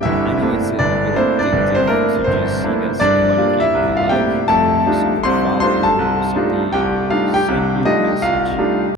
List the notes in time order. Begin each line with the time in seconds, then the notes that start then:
0.03 G1 G2 E4 E5
0.42 A3 A#3 C4 D4 E4
0.79 G1 D4 D5
1.15 A3 A#3 C4 D4 E4 C5
1.39 D4 D5
1.52 G1 G2
1.75 C4 C5
1.87 A3 A#3 C4 D4 E4 A#4
2.24 G1 C4 C5
2.64 A3 A#3 C4 D4 E4
3.00 G2 D4 D5
3.37 G3 A#3 F4
3.60 E4 E5
3.74 C2
3.97 F4 F5
4.09 A3 A#3 C4 D4 E4 G4 G5
4.48 F2 A3 A4 A5
4.86 G3 A3 D4 D#4 F4
5.23 C2 C3 C5 C6
5.60 G3 A3 D4 D#4 F4 C5 C6
5.83 A4 A5
5.99 C2
6.36 G3 A3 D4 D#4 F4
6.72 C2 G4 G5
7.10 G3 A3 D4 D#4 F4 F5
7.34 G4 G5
7.48 C2 C3
7.85 G3 A3 D4 D#4 F4 D#5
8.22 C2 F4 F5
8.58 G3 A3 D4 D#4 F4